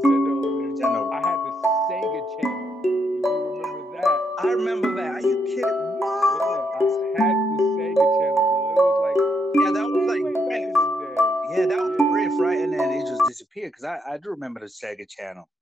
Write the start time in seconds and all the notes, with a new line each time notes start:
0.04 C#4 C#6
0.43 A4
0.83 E5 C#6
1.24 C#6
1.64 E5 A5
2.03 A4
2.43 B3 B5
2.84 F#4
3.24 D5 B5
3.64 B5
4.03 D5 D6
4.43 F#4
4.83 B3 E6
5.24 G4
5.63 E5 E6
6.02 B5
6.22 D6
6.40 E5 B5
6.80 G4
7.18 A3 A5
7.59 G4
7.96 C#5 A5
8.37 A5
8.76 C#5 C#6
9.15 G4 E6
9.54 D4 D6
9.95 F#4
10.35 E5
10.75 D6
11.17 E5 D6
11.57 F#4
11.78 E6
11.99 D4 A5
12.39 F#4
12.79 E5 B5
13.20 D6